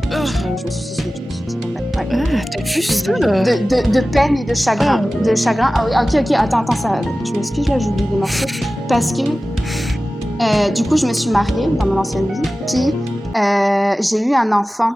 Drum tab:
RD |xxxxxx|xxxxxx|xxxxxx|xxxxxx|
SD |---o--|---o--|---o--|---o--|
BD |oo----|oo----|oo----|oo----|

RD |xxxxxx|xxxxxx|xxxxxx|
SD |---o--|---o--|---o--|
BD |oo----|oo----|oo----|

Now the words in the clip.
Oh. Je, me suis suicidée, je me suis tirée une balle. Ouais. Ah, de, de, de, peine et de chagrin, ah, de chagrin. Ah, ok, ok, attends, attends, ça, je m'excuse là, j'oublie des morceaux parce que euh, du coup, je me suis mariée dans mon ancienne vie, puis euh, j'ai eu un enfant.